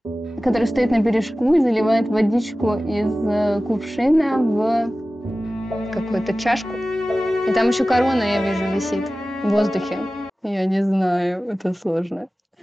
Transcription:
X:1
M:12/8
L:1/8
Q:3/8=47
K:A
V:1 name="Grand piano"
E,, [A,CE]3 [A,CE]2 E,, [G,DF]3 [G,DF]2 | A,,, [Ace]3 [Ace]2 E,, [Ace]3 [Ace]2 |]
V:2 name="Cello"
z12 | A,3 F3 E2 D C3 |]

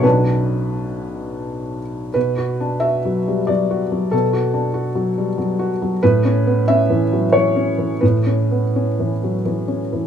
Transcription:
X:1
M:3/4
L:1/8
Q:1/4=89
K:Bm
V:1 name="Felt piano"
[DB]4- [DB] z | B2 e2 d2 | A4- A z | B2 e2 c2 |
B4 z2 |]
V:2 name="Felt piano" clef=bass
[B,,,B,,F,B,C]6 | (3B,, F D (3F F, G, (3F, F F, | (3B,, F D (3F F, G, (3F, F F, | (3A,, C B, (3C E, F, (3E, C E, |
(3A,, C B, (3C E, F, (3E, C E, |]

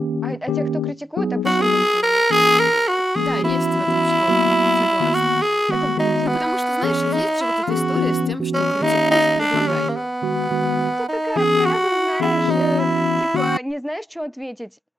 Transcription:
X:1
M:4/4
L:1/16
Q:"Swing 16ths" 1/4=106
K:C#dor
V:1 name="Tenor saxophone"
z8 z2 F G3 A2 | G2 A2 F2 G2 E8- | E4 F2 G2 F2 D2 B,4 | C2 D2 E3/2 ^E/2 F4 z2 C2 D2 |
D2 =D2 C3/2 A,/2 B,8 ^D2 | G2 F4 E2 D2 E4 F2 |]
V:2 name="Tine electric piano"
[D,A,C=G]2 z [D,A,CG]3 z2 [F,B,D^G]2 [F,B,DF]2 z4 | [E,A,CG]2 z4 [E,A,CG]2 [E,B,CF]2 z [E,B,CF]2 z [F,A,B,F]2- | [F,A,B,F]2 z [D,A,B,F]3 z2 [D,G,B,F]2 [D,G,B,F]2 z4 | [E,B,CG]2 z4 [E,B,CG]2 [E,B,CF]2 z [E,B,CF]2 z [D,A,C=G]2- |
[D,A,C=G]2 z [D,A,CFG]3 z2 [D,^G,B,F]2 [D,G,B,F]2 z4 | [E,B,CG]2 z4 [E,B,CG]2 [E,A,B,CF]4- [E,A,B,CF] z [D,A,CF]2 |]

